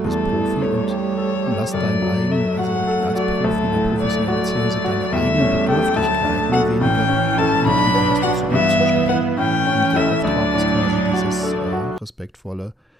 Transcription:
<<
  \new Staff \with { instrumentName = "Violin" } { \time 6/8 \key d \major \tempo 4. = 71 a'4 cis''8 cis''4. | d''4 e''8 fis''4 d''8 | a'4 d''8 d''4. | e''4 g''8 a''4 fis''8 |
g''4 a''8 b''4 fis''8 | e''4 fis''8 g''4 e''8 | d''2~ d''8 r8 | }
  \new Staff \with { instrumentName = "Grand piano" } { \time 6/8 \key d \major e,8 e8 a8 g'8 a'8 g'8 | fis,8 fis8 a8 fis'8 a'8 fis'8 | d,8 a,8 a8 fis'8 a'8 fis'8 | e,8 cis'8 <g' a'>8 d,8 d'8 <fis' a'>8 |
a,,8 cis'8 <e' a'>8 b,,8 b8 <d' fis'>8 | g,8 b8 <e' b'>8 a,8 cis'8 <e' a'>8 | d,8 a,8 d'8 fis'8 a'8 fis'8 | }
  \new Staff \with { instrumentName = "Viola" } { \time 6/8 \key d \major a2. | a2.~ | a2. | a2. |
cis'4. d'4. | b4. cis'4. | d'2~ d'8 r8 | }
  \new Staff \with { instrumentName = "Cello" } { \clef bass \time 6/8 \key d \major g2. | fis2.~ | fis2. | g4. fis4. |
e4. fis4. | e4. e4. | fis2~ fis8 r8 | }
>>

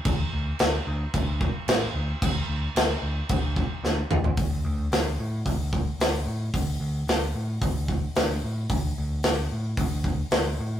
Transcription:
<<
  \new Staff \with { instrumentName = "Picked electric bass" } { \clef bass \time 4/4 \key c \lydian \tempo 4 = 111 d,8 d,8 d,8 d,8 d,4 a,,8 d,8 | d,8 d,8 d,8 d,8 d,4 d,8 d,8 | d,8 d,8 d,8 a,8 d,4 d,8 a,8 | d,8 d,8 d,8 a,8 d,4 d,8 a,8 |
d,8 d,8 d,8 a,8 d,4 d,8 a,8 | }
  \new DrumStaff \with { instrumentName = "Drums" } \drummode { \time 4/4 <cymc bd>4 <cymc sn>4 <cymc bd>8 bd8 <cymc sn>4 | <cymc bd>4 <cymc sn>4 <cymc bd>8 bd8 sn8 toml16 tomfh16 | <hho bd>4 <hho sn>4 <hho bd>8 bd8 <hho sn>4 | <hho bd>4 <hho sn>4 <hho bd>8 bd8 <hho sn>4 |
<hho bd>4 <hho sn>4 <hho bd>8 bd8 <hho sn>4 | }
>>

